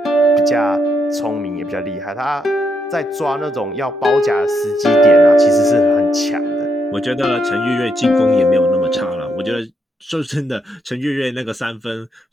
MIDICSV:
0, 0, Header, 1, 2, 480
1, 0, Start_track
1, 0, Tempo, 800000
1, 23, Time_signature, 4, 2, 24, 8
1, 5745, End_track
2, 0, Start_track
2, 0, Title_t, "Harp"
2, 0, Program_c, 0, 46
2, 0, Note_on_c, 0, 65, 41
2, 0, Note_on_c, 0, 68, 48
2, 31, Note_on_c, 0, 62, 49
2, 290, Note_off_c, 0, 68, 0
2, 1251, Note_off_c, 0, 65, 0
2, 1468, Note_on_c, 0, 67, 40
2, 1732, Note_off_c, 0, 62, 0
2, 2428, Note_on_c, 0, 68, 66
2, 2909, Note_on_c, 0, 62, 62
2, 2912, Note_on_c, 0, 65, 56
2, 3171, Note_off_c, 0, 67, 0
2, 4082, Note_off_c, 0, 68, 0
2, 4337, Note_off_c, 0, 65, 0
2, 4339, Note_on_c, 0, 65, 55
2, 4588, Note_off_c, 0, 62, 0
2, 4821, Note_on_c, 0, 60, 45
2, 5745, Note_off_c, 0, 60, 0
2, 5745, Note_off_c, 0, 65, 0
2, 5745, End_track
0, 0, End_of_file